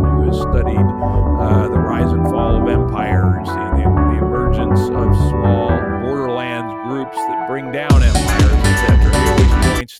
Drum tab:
CC |----------------|----------------|----------------|----------------|
HH |----------------|----------------|----------------|----------------|
SH |----------------|----------------|----------------|----------------|
SD |----------------|----------------|----------------|----------------|
BD |----------------|----------------|----------------|----------------|

CC |x---------------|
HH |--o---o---o---o-|
SH |xx-xxx-xxx-xxx-x|
SD |----o----o--o---|
BD |o---o---o---o---|